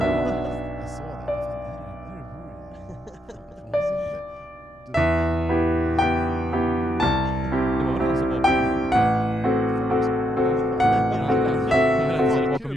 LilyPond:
\new Staff \with { instrumentName = "Grand piano" } { \time 4/4 \key b \minor \tempo 4 = 60 << { e''4 d''2 d''4 | \key e \minor e''4 g''4 a''4. g''8 | fis''2 fis''4 e''4 | } \\ { <b,, b d' fis'>1 | e,8 <b e' g'>8 <b e' g'>8 <b e' g'>8 c,8 <c' e' g'>8 <c' e' g'>8 <c' e' g'>8 | a,,8 <c' fis' a'>8 <c' fis' a'>8 <c' fis' a'>8 a,,8 <c' fis' a'>8 <c' fis' a'>8 <c' fis' a'>8 | } >> }